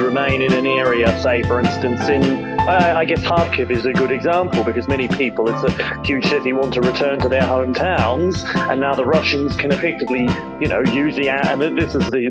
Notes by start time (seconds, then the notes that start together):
Already playing: C3 E3 G3 A3 C4 D5 F5 D6
0.11 muted fingered electric bass stroke
0.29 C2, kick, closed hi-hat
0.49 G3 A3 E4 C5 C6, snare, closed hi-hat, muted conga, high conga
0.85 C2 D5, closed hi-hat, muted conga
0.96 E1
1.06 F1 A4 E5 A5, kick, snare, closed hi-hat, muted conga, low conga
1.43 F1, kick, closed hi-hat, high conga
1.63 G1 F5, snare, closed hi-hat, muted conga, high conga
1.83 high conga
2.00 G3 A3 E4 G5, closed hi-hat, high conga, low conga
2.11 F1
2.22 snare, closed hi-hat, muted conga, high conga, low conga
2.40 muted fingered electric bass stroke
2.58 F1 A5, kick, closed hi-hat, muted conga
2.69 snare
2.79 F5, snare, closed hi-hat, muted conga, high conga
3.16 A1, kick, closed hi-hat
3.27 G1
3.36 F1 F3 A3 C4 F4 A4 E5, kick, snare, crash
3.73 C2, kick, closed hi-hat, muted conga, high conga
3.94 A1 C4 F4 A4 E5, snare, closed hi-hat, muted conga, high conga
4.13 high conga
4.32 closed hi-hat, muted conga, high conga, low conga
4.42 G1
4.51 F1 C4 F4 A4 E5, snare, closed hi-hat, muted conga, high conga, low conga
4.89 A1 A5, kick, closed hi-hat
4.99 G5, snare
5.10 C2 F5, snare, closed hi-hat, high conga
5.27 E5
5.46 D3 C4 D4 F4 A4 C#5, closed hi-hat
5.53 D5
5.67 D2, kick, snare, closed hi-hat
6.04 C2, kick, closed hi-hat, muted conga, high conga
6.24 C4 F4 A4 D5, snare, closed hi-hat, muted conga, high conga
6.44 high conga
6.62 D2, closed hi-hat, muted conga, high conga, low conga
6.82 C4 F4 A4 E5, snare, closed hi-hat, muted conga, high conga, low conga
7.01 closed hi-hat
7.20 E2 A5, kick, closed hi-hat
7.30 F2, snare
7.40 C4 F4 A4 D5 F5, snare, closed hi-hat, muted conga, high conga
7.58 E5
7.77 E2, closed hi-hat
7.97 F2 A3 E4 F4 C5 E5, kick, snare, closed hi-hat, muted conga, low conga
8.34 C2, kick, closed hi-hat, high conga
8.55 A1 A3 E4 F4 C5, snare, closed hi-hat, muted conga, high conga
8.74 high conga
8.93 closed hi-hat, muted conga, high conga, low conga
9.04 G1
9.12 F1 A3 E4 F4 D5, snare, closed hi-hat, high conga, low conga
9.49 A1, kick, closed hi-hat, muted conga
9.71 C2, snare, closed hi-hat, muted conga, high conga
9.89 G5
10.07 A5, closed hi-hat, muted conga
10.17 D2 F5
10.27 C2 G3 A#3 C4 E4 A#4, kick, snare, closed hi-hat, muted conga, low conga
10.64 A#1, kick, closed hi-hat, muted conga, high conga
10.85 G3 C4 E4 A#4, snare, closed hi-hat, muted conga, high conga
11.04 high conga
11.22 C2, closed hi-hat, muted conga, high conga, low conga
11.43 G3 C4 E4 A#4, snare, closed hi-hat, high conga, low conga
11.61 closed hi-hat
11.80 D2, kick, closed hi-hat
11.90 E2, closed hi-hat
12.00 G3 C4 E4 A#4, snare, closed hi-hat, muted conga, high conga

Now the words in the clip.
remain in an area, say, for instance, in, uh, I guess Kharkiv is a good example because many people, it's a huge city, want to return to their hometowns, and now the Russians can effectively, you know, use the, and this is the,